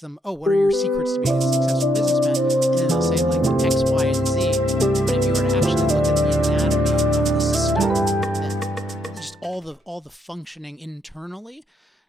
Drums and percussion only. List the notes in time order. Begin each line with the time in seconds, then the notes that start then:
1.26 shaker
1.41 shaker
1.53 shaker
1.68 shaker
1.80 shaker
1.95 shaker
2.07 shaker
2.23 shaker
2.35 shaker
2.50 shaker
2.62 shaker
2.77 shaker
2.89 shaker
3.04 shaker
3.17 shaker
3.32 shaker
3.44 shaker
3.59 shaker
3.71 shaker
3.86 shaker
3.98 shaker
4.14 shaker
4.26 shaker
4.41 shaker
4.53 shaker
4.68 shaker
4.80 shaker
4.95 shaker
5.08 shaker
5.22 shaker
5.35 shaker
5.50 shaker
5.62 shaker
5.77 shaker
5.89 shaker
6.04 shaker
6.17 shaker
6.32 shaker
6.44 shaker
6.59 shaker
6.71 shaker
6.86 shaker
6.99 shaker
7.13 shaker
7.26 shaker
7.40 shaker
7.53 shaker
7.68 shaker
7.81 shaker
7.95 shaker
8.07 shaker
8.23 cross-stick, shaker
8.35 shaker
8.50 shaker
8.62 cross-stick, shaker
8.77 cross-stick, shaker
8.89 shaker
9.04 cross-stick, shaker
9.16 shaker
9.31 shaker
9.43 snare, shaker
9.53 snare
9.58 snare, shaker
9.71 snare, shaker
9.80 snare
9.86 snare, shaker